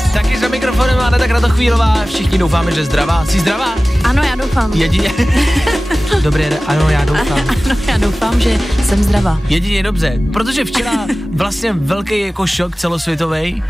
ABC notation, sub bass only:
X:1
M:4/4
L:1/16
Q:"Swing 16ths" 1/4=158
K:F#dor
V:1 name="Sub bass" clef=bass
F,,,3 z4 A,,,3 C,,6- | C,,4 F,,, z2 A,,,3 z4 F,,, z | G,,,3 z4 B,,,3 D,,,6- | D,,,4 G,,, z2 B,,,3 z4 G,,, z |
G,,,3 z4 B,,,3 D,,,6- | D,,,4 G,,, z2 B,,,3 z ^A,,,3 B,,,2 | F,,,12 z4 | z16 |]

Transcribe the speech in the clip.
Taky za mikrofonem Aneta Kratochvílová, všichni doufáme, že zdravá. Jsi zdravá? Ano, já doufám. Jedině. Dobré, ano, já doufám. Ano, já doufám, že jsem zdravá. Jedině dobře, protože včera vlastně velký jako šok celosvětový.